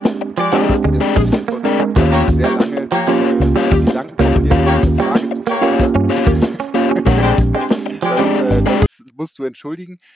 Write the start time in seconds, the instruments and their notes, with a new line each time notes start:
Already playing: tine electric piano G#3 C4 D4 G4
0.05 muted overdriven electric guitar stroke, muted clean electric guitar stroke, snare, closed hi-hat
0.21 muted overdriven electric guitar stroke
0.37 clean electric guitar F3, horn section G#3 G4 D5, closed hi-hat
0.52 clean electric guitar F3, tine electric piano G#3 C4 D4 G4, overdriven electric guitar G#4 D5 G5
0.69 kick, closed hi-hat
0.84 fingered electric bass D2, clean electric guitar G#3, muted overdriven electric guitar stroke
1.00 overdriven electric guitar G#4 D5 G5, muted clean electric guitar stroke, open hi-hat
1.16 fingered electric bass A#1, clean electric guitar G#3, muted overdriven electric guitar stroke, kick, snare
1.32 muted overdriven electric guitar stroke, snare, closed hi-hat
1.48 clean electric guitar A#3, snare
1.64 tine electric piano G#3 C4 D4 A#4, overdriven electric guitar G#4 D5 G5, muted clean electric guitar stroke, closed hi-hat
1.80 clean electric guitar G#3, muted overdriven electric guitar stroke
1.96 fingered electric bass D#2, clean electric guitar D#3, tine electric piano A#3 C#4 F4 G4, overdriven electric guitar G4 C#5 F5, kick, closed hi-hat
2.12 horn section A#3 G4 C#5, snare
2.28 fingered electric bass D#2, muted clean electric guitar stroke, kick, closed hi-hat
2.44 clean electric guitar G3, horn section A#3 G4 C#5, muted overdriven electric guitar stroke
2.60 muted clean electric guitar stroke, muted overdriven electric guitar stroke, snare, closed hi-hat
2.77 muted overdriven electric guitar stroke
2.92 clean electric guitar F3, horn section A#3 G4 C#5, snare, closed hi-hat
3.07 clean electric guitar F3, tine electric piano A#3 C#4 F4 G4, overdriven electric guitar G4 C#5 F5
3.23 muted clean electric guitar stroke, closed hi-hat
3.40 fingered electric bass C#2, muted overdriven electric guitar stroke, snare
3.56 clean electric guitar G3, overdriven electric guitar G4 C#5 F5, open hi-hat
3.72 fingered electric bass D#2, clean electric guitar G3, muted overdriven electric guitar stroke, kick, snare
3.87 muted overdriven electric guitar stroke, snare, closed hi-hat
4.19 fingered electric bass C#2, tine electric piano A#3 C#4 F4 G4, clean electric guitar A#3, overdriven electric guitar G4 C#5 F5, snare, closed hi-hat
4.36 fingered electric bass C#2, muted overdriven electric guitar stroke, kick
4.50 fingered electric bass D#2, tine electric piano A#3 C#4 F4 F#4, clean electric guitar A#3, overdriven electric guitar G4 C#5 F5, kick, closed hi-hat
4.58 tine electric piano G4
4.67 horn section A#3 G4 C#5
4.83 fingered electric bass D#2, muted clean electric guitar stroke, kick, closed hi-hat
4.98 clean electric guitar G3, horn section A#3 G4 C#5, muted overdriven electric guitar stroke, snare
5.15 muted overdriven electric guitar stroke, muted clean electric guitar stroke, snare, closed hi-hat
5.31 muted overdriven electric guitar stroke
5.46 clean electric guitar A#3, horn section A#3 G4 C#5, closed hi-hat
5.61 tine electric piano A#3 C#4 F4 G4, clean electric guitar A#3, overdriven electric guitar G4 C#5 F5
5.80 kick, closed hi-hat
5.95 fingered electric bass G2, clean electric guitar C#4, muted overdriven electric guitar stroke
6.10 overdriven electric guitar G4 C#5 F5, muted clean electric guitar stroke, open hi-hat
6.27 fingered electric bass D#2, clean electric guitar A#3, muted overdriven electric guitar stroke, kick, snare
6.41 muted overdriven electric guitar stroke, snare, closed hi-hat
6.58 clean electric guitar C#4, snare
6.74 tine electric piano A#3 C#4 F4 G4, overdriven electric guitar G4 C#5 F5, muted clean electric guitar stroke, closed hi-hat
6.91 clean electric guitar C#4, muted overdriven electric guitar stroke
7.06 fingered electric bass A#1, tine electric piano G#3 C4 D4 G4, clean electric guitar A#3, overdriven electric guitar G4 C#5 F#5, kick, closed hi-hat
7.18 overdriven electric guitar G#4 D5 G5
7.22 horn section G#3 G4 C5, snare
7.38 fingered electric bass A#1, muted clean electric guitar stroke, kick, closed hi-hat
7.55 clean electric guitar G#3, horn section G#3 G4 C5, muted overdriven electric guitar stroke
7.71 muted overdriven electric guitar stroke, muted clean electric guitar stroke, snare, closed hi-hat
7.86 muted overdriven electric guitar stroke
8.02 clean electric guitar F3, horn section G#3 G4 D5, snare, closed hi-hat
8.18 clean electric guitar F3, tine electric piano G#3 C4 C#4 G4, overdriven electric guitar G#4 D5 G5
8.25 tine electric piano D4
8.35 muted clean electric guitar stroke, closed hi-hat
8.50 fingered electric bass G#1, muted overdriven electric guitar stroke, snare
8.66 clean electric guitar G#3, overdriven electric guitar G#4 D5 G5, open hi-hat
8.82 fingered electric bass A#1, clean electric guitar G#3, muted overdriven electric guitar stroke, kick, snare